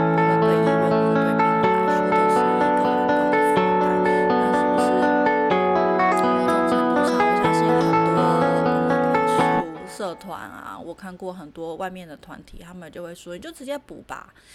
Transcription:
0.00 1.63 E3 medium
0.00 0.42 A3 medium
0.00 0.65 C#4 medium
0.00 0.17 A4 medium
0.18 1.39 A4 medium
0.42 0.91 A3 medium
0.67 1.14 C#4 medium
0.91 2.36 A3 medium
1.16 1.69 C#4 medium
1.39 1.64 A4 medium
1.64 3.56 F#3 medium
1.64 2.11 A4 medium
1.88 2.60 D4 medium
2.12 3.32 A4 medium
2.36 2.85 B3 medium
2.61 3.08 D4 medium
2.85 4.29 B3 medium
3.09 3.80 D4 medium
3.33 3.56 A4 medium
3.57 5.50 F#3 medium
3.57 4.04 A4 medium
3.81 4.52 D4 medium
4.06 5.25 A4 medium
4.30 4.77 B3 medium
4.53 5.01 D4 medium
4.78 6.23 B3 medium
5.02 5.56 D4 medium
5.26 5.51 A4 medium
5.51 7.44 F#3 loud
5.51 5.99 G#4 medium
5.75 6.48 E4 medium
5.99 6.11 F#4 medium
6.12 7.19 G#4 medium
6.23 6.71 B3 medium
6.48 6.96 E4 medium
6.72 7.69 B3 medium
6.96 7.08 D4 medium
7.08 7.49 E4 medium
7.20 7.44 G#4 medium
7.44 9.38 E3 medium
7.44 7.93 A4 medium
7.69 7.80 B3 medium
7.80 8.40 C#4 medium
7.93 9.14 A4 medium
8.17 8.65 B3 medium
8.41 8.90 C#4 medium
8.66 9.39 B3 medium
8.90 9.40 C#4 medium
9.15 9.40 A4 medium
9.38 9.58 E3 medium
9.38 9.58 B3 medium
9.38 9.59 C#4 loud
9.38 9.59 A4 loud

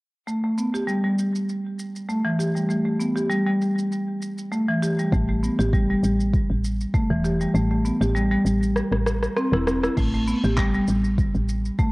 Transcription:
0.27 0.42 A3 medium
0.27 shaker soft
0.44 0.56 A3 medium
0.58 0.67 B3 medium
0.58 shaker medium
0.74 0.87 G4 medium
0.74 shaker soft
0.87 1.03 G3 medium
0.87 shaker soft
1.04 1.17 G3 medium
1.19 shaker medium
1.36 shaker soft
1.49 shaker soft
1.79 shaker medium
1.96 shaker soft
2.09 2.24 A3 medium
2.09 shaker soft
2.25 2.38 E3 medium
2.39 2.54 G4 medium
2.39 shaker medium
2.55 2.68 G3 medium
2.55 shaker soft
2.69 2.84 A3 medium
2.69 shaker soft
2.85 2.98 A3 medium
3.00 3.09 B3 medium
3.00 shaker medium
3.16 3.29 G4 medium
3.16 shaker soft
3.30 3.45 G3 medium
3.30 shaker soft
3.46 3.60 G3 medium
3.62 shaker medium
3.78 shaker soft
3.92 shaker soft
4.22 shaker medium
4.38 shaker soft
4.52 4.67 A3 medium
4.52 shaker soft
4.68 4.81 E3 medium
4.82 4.97 G4 medium
4.82 shaker medium
4.99 5.11 G3 medium
4.99 shaker soft
5.12 5.49 A1 loud
5.12 5.27 A3 medium
5.12 kick loud
5.12 shaker soft
5.29 5.41 A3 medium
5.43 5.52 B3 medium
5.43 shaker medium
5.59 5.95 A1 medium
5.59 5.71 G4 medium
5.59 shaker soft
5.73 5.88 G3 loud
5.73 kick loud
5.73 shaker soft
5.90 6.03 G3 medium
6.03 6.40 A1 medium
6.03 shaker medium
6.20 shaker soft
6.33 kick loud
6.33 shaker soft
6.50 6.86 A1 medium
6.64 shaker medium
6.81 shaker soft
6.94 7.10 A3 medium
6.94 kick loud
6.94 shaker soft
7.10 7.46 E1 loud
7.10 7.23 E3 medium
7.24 7.39 G4 medium
7.24 shaker medium
7.41 7.53 G3 medium
7.41 shaker soft
7.54 7.91 A1 loud
7.54 7.69 A3 medium
7.54 shaker soft
7.71 7.84 A3 medium
7.85 7.94 B3 medium
7.85 shaker medium
8.01 8.37 A1 loud
8.01 8.14 G4 medium
8.01 shaker soft
8.15 8.30 G3 loud
8.15 shaker soft
8.31 8.45 G3 medium
8.45 8.82 A1 medium
8.45 shaker medium
8.63 shaker soft
8.76 cross-stick medium
8.76 shaker soft
8.92 9.28 A1 medium
8.92 cross-stick soft
9.07 cross-stick medium
9.07 shaker medium
9.23 cross-stick medium
9.23 shaker soft
9.37 9.51 C4 medium
9.37 cross-stick medium
9.37 shaker soft
9.52 9.88 E1 loud
9.52 9.66 E4 medium
9.52 cross-stick medium
9.67 9.76 C4 medium
9.67 cross-stick medium
9.67 shaker medium
9.83 9.96 E4 medium
9.83 cross-stick medium
9.83 shaker soft
9.97 10.34 A1 medium
9.97 10.12 A3 medium
9.97 kick loud
9.97 crash medium
9.97 shaker soft
10.14 10.26 A3 medium
10.14 shaker soft
10.27 10.37 B3 medium
10.27 shaker medium
10.44 10.80 A1 loud
10.44 10.57 G4 medium
10.44 shaker soft
10.57 10.73 G3 loud
10.57 kick loud
10.57 clap medium
10.57 shaker soft
10.74 10.87 G3 medium
10.74 shaker soft
10.88 11.25 A1 medium
10.88 shaker medium
11.04 shaker soft
11.18 kick loud
11.18 shaker soft
11.34 11.70 A1 medium
11.34 shaker soft
11.49 shaker medium
11.65 shaker soft
11.79 11.92 A3 medium
11.79 kick loud
11.79 shaker soft

